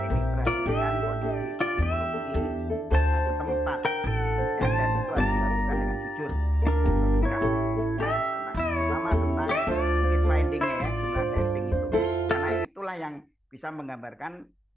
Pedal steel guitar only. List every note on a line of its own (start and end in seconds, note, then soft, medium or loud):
0.00 0.43 G4 medium
0.00 0.47 E5 loud
0.47 0.65 F4 medium
0.47 0.68 D5 medium
0.68 1.55 G4 medium
0.68 1.36 E5 loud
1.36 1.61 D5 loud
1.60 1.79 F4 medium
1.60 1.81 D5 medium
1.82 2.68 G4 medium
1.82 2.68 E5 medium
2.94 3.80 C5 medium
2.94 3.85 A5 loud
3.85 4.03 A#4 medium
3.85 4.06 G5 medium
4.07 4.58 A4 medium
4.07 4.64 F#5 medium
4.63 5.14 C5 medium
4.63 5.09 A5 medium
5.09 5.20 G5 medium
5.18 6.61 D5 medium
5.18 6.71 A#5 loud
6.67 7.18 D4 medium
6.67 7.24 A#4 medium
7.23 7.95 E4 medium
7.23 7.97 C#5 medium
8.00 8.52 G4 medium
8.00 8.58 E5 medium
8.57 9.44 E4 medium
8.57 9.51 C#5 medium
9.49 9.68 G4 medium
9.49 9.70 E5 medium
9.71 10.57 F4 medium
9.71 10.63 D5 medium
10.61 10.80 E4 medium
10.61 10.83 C5 medium
10.84 11.70 F4 medium
10.84 11.70 D5 medium
12.31 12.49 A4 medium
12.31 12.51 F5 medium
12.52 12.65 A4 medium
12.52 12.65 E5 medium